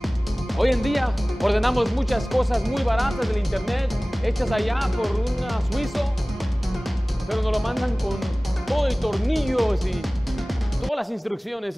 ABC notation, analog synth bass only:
X:1
M:4/4
L:1/8
Q:1/4=132
K:Fm
V:1 name="Analog synth bass" clef=bass
z F,,, z F,,, z B,,, z F,,, | z F,,, z F,,, z E,,, z E,,, | z F,,, z F,,, z B,,, z F,,, | z F,,, z F,,, z E,,, z E,,, |
z F,,, z F,,, z B,,, z F,,, | z F,,, z F,,, z F,,, z F,,, |]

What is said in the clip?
Hoy en día ordenamos muchas cosas muy baratas del internet, hechas allá por un suizo, pero nos lo mandan con todo y tornillos y todas las instrucciones.